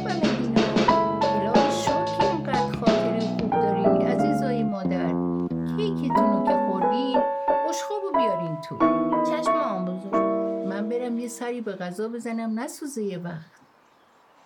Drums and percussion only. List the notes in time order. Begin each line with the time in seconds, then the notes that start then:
0.09 closed hi-hat, high conga, maracas
0.23 snare, maracas
0.44 maracas
0.56 snare, low conga, maracas
0.76 snare, maracas
0.89 kick, closed hi-hat
1.22 closed hi-hat
1.55 snare, closed hi-hat
1.87 kick, closed hi-hat
2.07 closed hi-hat
2.21 kick, closed hi-hat
2.54 kick, closed hi-hat
2.74 kick
2.86 snare, closed hi-hat
3.20 closed hi-hat
3.39 kick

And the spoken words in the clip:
بمدینا الهی شکر که اینقدر خاطری خوب دارین عزیزای مادر. کیکتون رو که خوردین بشخابو بیارین تو. چشم مامان بزرگ. من برم یه سری به غذا بزنم نسوزه یه وقت.